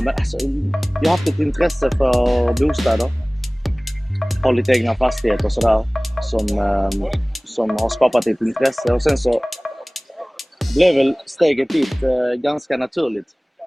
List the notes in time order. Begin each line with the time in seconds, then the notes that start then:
Already playing: F1 G3 D4 D5
0.18 G1, kick
0.40 closed hi-hat
0.61 G2
0.74 low woodblock
0.83 kick, closed hi-hat
0.96 low woodblock
1.05 snare
1.17 closed hi-hat
1.26 closed hi-hat
1.48 F1
1.61 low woodblock
1.70 closed hi-hat
1.83 low woodblock
1.92 kick
2.13 kick, closed hi-hat
2.26 snare
2.35 D2
2.48 low woodblock
2.57 kick, closed hi-hat
2.69 low woodblock
2.79 snare
2.91 closed hi-hat
3.00 closed hi-hat
3.22 G1
3.44 closed hi-hat
3.66 G1, kick
3.87 closed hi-hat
4.09 G2
4.22 low woodblock
4.31 kick, closed hi-hat
4.43 low woodblock
4.65 closed hi-hat
4.74 closed hi-hat
4.96 F1
5.09 low woodblock
5.18 closed hi-hat
5.30 low woodblock
5.39 kick
5.61 kick, closed hi-hat
5.83 A#1
5.96 low woodblock
6.05 closed hi-hat
6.17 low woodblock
6.39 closed hi-hat
6.48 A1, closed hi-hat
6.92 F1, closed hi-hat
7.13 kick
7.35 closed hi-hat
7.69 low woodblock
7.79 kick, closed hi-hat
7.91 low woodblock
8.13 closed hi-hat
8.22 closed hi-hat
8.56 low woodblock
8.65 closed hi-hat
8.78 low woodblock
8.87 kick
9.09 kick, closed hi-hat
9.43 low woodblock
9.52 closed hi-hat
9.65 low woodblock
9.87 closed hi-hat
9.96 closed hi-hat
10.39 closed hi-hat
10.61 kick, crash
11.70 snare
11.82 snare
11.92 kick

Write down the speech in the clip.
Men alltså, jag har haft ett intresse för bostäder. Har lite egna fastigheter och sådär. Som, ehm, som har skapat ett intresse. Och sen så blev väl steget dit uh, ganska naturligt.